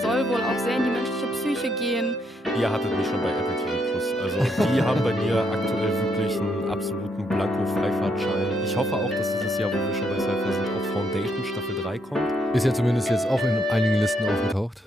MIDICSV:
0, 0, Header, 1, 3, 480
1, 0, Start_track
1, 0, Tempo, 606061
1, 28, Time_signature, 4, 2, 24, 8
1, 11502, End_track
2, 0, Start_track
2, 0, Title_t, "Lead electric guitar"
2, 0, Program_c, 0, 29
2, 29, Note_on_c, 0, 72, 88
2, 258, Note_off_c, 0, 72, 0
2, 261, Note_on_c, 0, 69, 82
2, 750, Note_on_c, 0, 67, 73
2, 759, Note_off_c, 0, 69, 0
2, 1234, Note_on_c, 0, 72, 78
2, 1243, Note_off_c, 0, 67, 0
2, 1679, Note_off_c, 0, 72, 0
2, 1950, Note_on_c, 0, 67, 78
2, 2423, Note_off_c, 0, 67, 0
2, 2426, Note_on_c, 0, 69, 83
2, 2910, Note_on_c, 0, 71, 91
2, 2921, Note_off_c, 0, 69, 0
2, 3383, Note_off_c, 0, 71, 0
2, 3386, Note_on_c, 0, 73, 95
2, 3863, Note_on_c, 0, 69, 83
2, 3881, Note_off_c, 0, 73, 0
2, 4089, Note_off_c, 0, 69, 0
2, 4110, Note_on_c, 0, 69, 76
2, 5037, Note_off_c, 0, 69, 0
2, 5037, Note_on_c, 0, 67, 76
2, 5517, Note_off_c, 0, 67, 0
2, 6511, Note_on_c, 0, 71, 82
2, 6740, Note_off_c, 0, 71, 0
2, 6743, Note_on_c, 0, 72, 91
2, 7194, Note_off_c, 0, 72, 0
2, 7222, Note_on_c, 0, 74, 96
2, 7453, Note_off_c, 0, 74, 0
2, 7463, Note_on_c, 0, 74, 91
2, 7702, Note_off_c, 0, 74, 0
2, 7705, Note_on_c, 0, 72, 91
2, 7941, Note_off_c, 0, 72, 0
2, 7944, Note_on_c, 0, 71, 87
2, 8427, Note_on_c, 0, 69, 76
2, 8440, Note_off_c, 0, 71, 0
2, 8910, Note_off_c, 0, 69, 0
2, 8913, Note_on_c, 0, 67, 74
2, 9359, Note_off_c, 0, 67, 0
2, 10353, Note_on_c, 0, 76, 93
2, 10595, Note_off_c, 0, 76, 0
2, 10598, Note_on_c, 0, 74, 99
2, 11281, Note_off_c, 0, 74, 0
2, 11318, Note_on_c, 0, 71, 83
2, 11502, Note_off_c, 0, 71, 0
2, 11502, End_track
3, 0, Start_track
3, 0, Title_t, "Grand piano"
3, 0, Program_c, 1, 0
3, 0, Control_c, 1, 64, 127
3, 24, Note_on_c, 1, 55, 68
3, 28, Note_on_c, 1, 60, 61
3, 30, Note_on_c, 1, 64, 60
3, 34, Note_on_c, 1, 67, 72
3, 38, Control_c, 1, 64, 0
3, 163, Control_c, 1, 64, 127
3, 294, Note_off_c, 1, 55, 0
3, 295, Note_off_c, 1, 60, 0
3, 296, Note_off_c, 1, 64, 0
3, 298, Note_off_c, 1, 67, 0
3, 383, Note_on_c, 1, 55, 69
3, 386, Note_on_c, 1, 60, 61
3, 389, Note_on_c, 1, 64, 60
3, 393, Note_on_c, 1, 67, 72
3, 564, Note_off_c, 1, 55, 0
3, 565, Note_off_c, 1, 60, 0
3, 567, Note_off_c, 1, 64, 0
3, 569, Note_off_c, 1, 67, 0
3, 619, Note_on_c, 1, 55, 63
3, 624, Note_on_c, 1, 60, 60
3, 625, Note_on_c, 1, 64, 57
3, 630, Note_on_c, 1, 67, 74
3, 1337, Note_off_c, 1, 55, 0
3, 1339, Note_off_c, 1, 60, 0
3, 1340, Note_off_c, 1, 64, 0
3, 1343, Note_off_c, 1, 67, 0
3, 1945, Note_on_c, 1, 57, 67
3, 1948, Note_on_c, 1, 59, 62
3, 1950, Note_on_c, 1, 62, 62
3, 1955, Note_on_c, 1, 67, 76
3, 1958, Control_c, 1, 64, 0
3, 2091, Control_c, 1, 64, 127
3, 2214, Note_off_c, 1, 57, 0
3, 2215, Note_off_c, 1, 59, 0
3, 2217, Note_off_c, 1, 62, 0
3, 2219, Note_off_c, 1, 67, 0
3, 2305, Note_on_c, 1, 57, 69
3, 2309, Note_on_c, 1, 59, 62
3, 2311, Note_on_c, 1, 62, 59
3, 2315, Note_on_c, 1, 66, 78
3, 2485, Note_off_c, 1, 57, 0
3, 2487, Note_off_c, 1, 59, 0
3, 2488, Note_off_c, 1, 62, 0
3, 2490, Note_off_c, 1, 66, 0
3, 2547, Note_on_c, 1, 57, 66
3, 2551, Note_on_c, 1, 59, 60
3, 2553, Note_on_c, 1, 62, 64
3, 2556, Note_on_c, 1, 66, 76
3, 3261, Note_off_c, 1, 57, 0
3, 3263, Note_off_c, 1, 59, 0
3, 3264, Note_off_c, 1, 62, 0
3, 3265, Note_off_c, 1, 66, 0
3, 3625, Note_on_c, 1, 43, 72
3, 3627, Note_on_c, 1, 57, 67
3, 3629, Note_on_c, 1, 61, 64
3, 3632, Note_on_c, 1, 64, 67
3, 3634, Note_on_c, 1, 69, 82
3, 3640, Control_c, 1, 64, 0
3, 3786, Control_c, 1, 64, 127
3, 4106, Note_off_c, 1, 43, 0
3, 4107, Note_off_c, 1, 57, 0
3, 4109, Note_off_c, 1, 61, 0
3, 4110, Note_off_c, 1, 64, 0
3, 4111, Note_off_c, 1, 69, 0
3, 4223, Note_on_c, 1, 43, 72
3, 4228, Note_on_c, 1, 57, 65
3, 4228, Note_on_c, 1, 61, 62
3, 4232, Note_on_c, 1, 64, 65
3, 4234, Note_on_c, 1, 69, 72
3, 4404, Note_off_c, 1, 43, 0
3, 4406, Note_off_c, 1, 57, 0
3, 4406, Note_off_c, 1, 61, 0
3, 4408, Note_off_c, 1, 64, 0
3, 4409, Note_off_c, 1, 69, 0
3, 4462, Note_on_c, 1, 43, 63
3, 4466, Note_on_c, 1, 57, 64
3, 4468, Note_on_c, 1, 61, 62
3, 4470, Note_on_c, 1, 64, 60
3, 4473, Note_on_c, 1, 69, 77
3, 5179, Note_off_c, 1, 43, 0
3, 5180, Note_off_c, 1, 57, 0
3, 5182, Note_off_c, 1, 61, 0
3, 5182, Note_off_c, 1, 64, 0
3, 5184, Note_off_c, 1, 69, 0
3, 5784, Note_on_c, 1, 43, 80
3, 5786, Note_on_c, 1, 57, 72
3, 5788, Note_on_c, 1, 62, 72
3, 5791, Note_on_c, 1, 64, 78
3, 5793, Note_on_c, 1, 66, 90
3, 5797, Control_c, 1, 64, 0
3, 5933, Control_c, 1, 64, 127
3, 6053, Note_off_c, 1, 43, 0
3, 6055, Note_off_c, 1, 57, 0
3, 6056, Note_off_c, 1, 62, 0
3, 6057, Note_off_c, 1, 64, 0
3, 6058, Note_off_c, 1, 66, 0
3, 6143, Note_on_c, 1, 43, 84
3, 6146, Note_on_c, 1, 57, 76
3, 6149, Note_on_c, 1, 62, 73
3, 6151, Note_on_c, 1, 64, 77
3, 6153, Note_on_c, 1, 66, 93
3, 6324, Note_off_c, 1, 43, 0
3, 6325, Note_off_c, 1, 57, 0
3, 6327, Note_off_c, 1, 62, 0
3, 6328, Note_off_c, 1, 64, 0
3, 6329, Note_off_c, 1, 66, 0
3, 6381, Note_on_c, 1, 43, 66
3, 6386, Note_on_c, 1, 57, 63
3, 6387, Note_on_c, 1, 62, 61
3, 6388, Note_on_c, 1, 64, 61
3, 6391, Note_on_c, 1, 69, 75
3, 7098, Note_off_c, 1, 43, 0
3, 7101, Note_off_c, 1, 57, 0
3, 7101, Note_off_c, 1, 62, 0
3, 7101, Note_off_c, 1, 64, 0
3, 7103, Note_off_c, 1, 69, 0
3, 7705, Note_on_c, 1, 55, 69
3, 7708, Note_on_c, 1, 60, 64
3, 7711, Note_on_c, 1, 64, 65
3, 7712, Note_on_c, 1, 67, 74
3, 7718, Control_c, 1, 64, 0
3, 7871, Control_c, 1, 64, 127
3, 7974, Note_off_c, 1, 55, 0
3, 7976, Note_off_c, 1, 60, 0
3, 7977, Note_off_c, 1, 64, 0
3, 7978, Note_off_c, 1, 67, 0
3, 8058, Note_on_c, 1, 55, 69
3, 8064, Note_on_c, 1, 60, 61
3, 8066, Note_on_c, 1, 64, 64
3, 8069, Note_on_c, 1, 66, 72
3, 8241, Note_off_c, 1, 55, 0
3, 8244, Note_off_c, 1, 60, 0
3, 8245, Note_off_c, 1, 64, 0
3, 8247, Note_off_c, 1, 66, 0
3, 8300, Note_on_c, 1, 55, 71
3, 8302, Note_on_c, 1, 60, 58
3, 8307, Note_on_c, 1, 64, 61
3, 8309, Note_on_c, 1, 67, 73
3, 9017, Note_off_c, 1, 55, 0
3, 9018, Note_off_c, 1, 60, 0
3, 9021, Note_off_c, 1, 64, 0
3, 9022, Note_off_c, 1, 67, 0
3, 9622, Note_on_c, 1, 57, 79
3, 9627, Note_on_c, 1, 62, 79
3, 9628, Note_on_c, 1, 64, 77
3, 9631, Note_on_c, 1, 66, 91
3, 9636, Control_c, 1, 64, 0
3, 9787, Control_c, 1, 64, 127
3, 10339, Note_off_c, 1, 57, 0
3, 10341, Note_off_c, 1, 62, 0
3, 10342, Note_off_c, 1, 64, 0
3, 10343, Note_off_c, 1, 66, 0
3, 11303, Note_on_c, 1, 57, 72
3, 11308, Note_on_c, 1, 59, 73
3, 11311, Note_on_c, 1, 62, 74
3, 11313, Note_on_c, 1, 67, 84
3, 11318, Control_c, 1, 64, 0
3, 11441, Control_c, 1, 64, 127
3, 11502, Note_off_c, 1, 57, 0
3, 11502, Note_off_c, 1, 59, 0
3, 11502, Note_off_c, 1, 62, 0
3, 11502, Note_off_c, 1, 67, 0
3, 11502, End_track
0, 0, End_of_file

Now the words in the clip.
soll wohl auch sehr in die menschliche Psyche gehen. Ihr hattet mich schon bei Apple TV Plus. Also die haben bei mir aktuell wirklich einen absoluten Blanko-Freifahrtschein. Ich hoffe auch, dass dieses Jahr, wo wir schon bei Sci-Fi sind, auch Foundation Staffel 3 kommt. Ist ja zumindest jetzt auch in einigen Listen aufgetaucht.